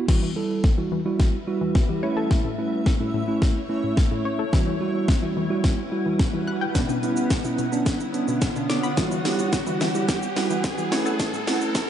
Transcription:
0.08 E3 G3 E4 F#4 B4 E5, kick, snare, crash, riser
0.22 E3
0.36 G3 E4 A4
0.64 kick, snare
0.78 E3 G3 E4 F#4
0.92 E3
1.05 G3 E4 F#4
1.20 kick, snare
1.47 G3 E4 F#4
1.61 E3
1.75 kick, snare
1.89 E3 G3 E4 G4
2.03 A3 C#4 E4 C#5
2.17 A4
2.31 A2, kick, snare
2.44 A2
2.58 A3 C#4 E4
2.86 kick, snare
3.00 A2 A3 C#4 E4
3.14 A2
3.28 A3 C#4 E4
3.42 kick, snare
3.69 A3 C#4 E4
3.84 A2
3.97 kick, snare
4.11 A2 A3 C#4 E4
4.25 C#5
4.39 A4
4.53 E3 G3 E4 F#4 B4 F#5, kick, snare
4.67 E3
4.80 G3 E4 F#4
5.08 kick, snare
5.22 E3 G3 E4 F#4
5.36 E3
5.50 G3 E4 F#4
5.64 kick, snare
5.91 G3 E4 F#4
6.06 E3
6.19 kick, snare
6.33 E3 G3 E4 F#4
6.47 F#6
6.61 G5
6.75 B2 D3 B3 C#4 D4 C#5 F#5, kick, snare, closed hi-hat, shaker
6.89 B2, shaker
7.03 B3 C#4 E4, closed hi-hat, shaker
7.17 shaker
7.30 kick, snare, closed hi-hat, shaker
7.44 B2 B3 C#4 E4, shaker
7.58 B2, closed hi-hat, shaker
7.72 B3 C#4 D4, shaker
7.86 kick, snare, closed hi-hat, shaker
8.00 shaker
8.14 B3 C#4 D4, closed hi-hat, shaker
8.28 B2, shaker
8.42 kick, snare, closed hi-hat, shaker
8.56 B2 B3 C#4 D4, shaker
8.70 D6, snare, closed hi-hat, shaker
8.83 B5, shaker
8.97 E3 G3 E4 F#4 B4, kick, snare, closed hi-hat, shaker
9.11 E3, shaker
9.25 G3 E4 G4, snare, open hi-hat, shaker
9.39 shaker
9.53 kick, snare, closed hi-hat, shaker
9.67 E3 G3 E4 F#4, shaker
9.80 E3, snare, open hi-hat, shaker
9.95 G3 E4 G4, shaker
10.08 kick, snare, closed hi-hat, shaker
10.22 shaker
10.36 G3 E4 F#4, snare, open hi-hat, shaker
10.50 E3, shaker
10.64 kick, snare, closed hi-hat, shaker
10.78 E3 G3 E4 F#4, shaker
10.91 A3 C#4 E4 C#5 E5, snare, open hi-hat, shaker
11.06 A4, shaker
11.19 A2, kick, snare, closed hi-hat, shaker
11.33 A2, shaker
11.47 A3 C#4 E4, snare, open hi-hat, shaker
11.61 shaker
11.75 kick, snare, closed hi-hat, shaker

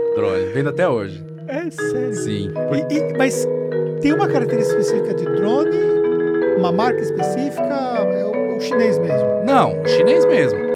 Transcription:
Already playing: F#2 D#4
0.00 A#4
0.06 A#4
0.12 E4 A#4
0.21 A#4
0.28 A#4
0.35 A#4
0.44 A#4
0.56 E3
0.98 D#3
1.38 E3
1.78 B2 D#4 G#4
2.17 D#3 D#4 F#4
2.56 B3 B4 D#5
2.95 D#3 A#4 C#5
3.15 F#4 A#4
3.33 B3 G#4 B4
3.72 D#3 F#4 A#4
4.10 C#3 E4 G#4
4.31 F#4 A#4
4.49 E3 G#4 B4
4.69 E4 G#4
4.88 E3 B3 F#4 A#4
5.26 E2 E4 G#4
5.34 E4 G#4
5.43 E4 G#4
5.51 E4 G#4
5.58 E4 G#4
5.65 E3 E4 G#4
5.73 E4 G#4
5.81 E4 G#4
5.89 E4 G#4
5.96 E4 G#4
6.04 E3 B3 E4 G#4
6.12 E4 G#4
6.19 E4 G#4
6.27 E4 G#4
6.34 E4 G#4
6.42 G2 G4 B4
6.81 D3 F#4 A4
7.19 F#3 D5 F#5
7.57 B3 C#5 E5
7.95 F#3 B4 D5
8.33 B3 A4 C#5
8.71 G#2 G#4 B4
9.10 G#3 B4 D#5
9.48 D#3 A#4 C#5
9.85 A#3 G#4 B4
9.92 G#4 B4
9.99 G#4 B4
10.07 G#4 B4
10.13 G#4 B4
10.20 D#4 G#4 B4
10.27 B4
10.31 G#4 B4
10.40 G#4 B4
10.47 G#4 B4
10.54 G#4 B4
10.59 A#3 B4
10.64 G#4
10.68 B4

